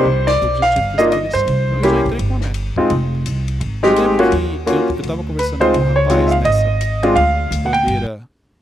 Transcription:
Already playing: grand piano C5
0.05 upright bass C2
0.27 grand piano D5, snare, ride
0.41 upright bass B1, hi-hat pedal
0.62 grand piano F5, snare, ride
0.76 upright bass G1, ride
0.98 grand piano A#3 D4 D#4 F4 D#5
1.12 grand piano D#5, hi-hat pedal, ride
1.33 upright bass G2, grand piano C5, ride
1.47 upright bass C2, ride
1.83 grand piano A#3 C#4 E4 G4, hi-hat pedal, ride
2.05 upright bass B1, kick, ride
2.19 upright bass G1, ride
2.41 snare
2.54 hi-hat pedal, ride
2.76 grand piano G#3 C4 D#4 F4, muted upright bass stroke, kick
2.90 upright bass F1, ride
3.26 upright bass C2, hi-hat pedal, ride
3.48 ride
3.60 upright bass G#1, ride
3.83 grand piano G#3 C4 D#4 G4, snare
3.96 hi-hat pedal, ride
4.19 grand piano A#3 C#4 F4 F#4, ride
4.32 upright bass D#2, ride
4.66 grand piano A#3 C#4 F4 F#4, hi-hat pedal, ride
4.90 kick, ride
5.03 upright bass D2, ride
5.39 grand piano B4, hi-hat pedal, ride
5.60 grand piano G#3 C4 D#4 F4 C5, ride
5.74 upright bass C#2, ride
5.96 grand piano C#5
6.09 grand piano G#3 C4 D#4 F4, hi-hat pedal, ride
6.27 grand piano E5
6.31 grand piano F5, ride
6.45 upright bass G#1, grand piano D#5, ride
6.81 hi-hat pedal, ride
7.03 grand piano G#3 C4 D4 F4, ride
7.15 upright bass D2, grand piano F5, ride
7.51 upright bass D2, hi-hat pedal, ride
7.66 grand piano F#5
7.73 grand piano G5, ride
7.86 upright bass G1, ride

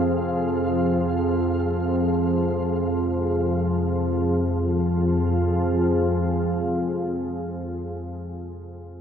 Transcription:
Already playing: synth drone F2 F3, ambient pad C4 F4 G#4 F5, synth texture F5
4.29 synth drone F2 F3, ambient pad C4
4.50 ambient pad F4
4.67 ambient pad G#4
4.88 ambient pad F5

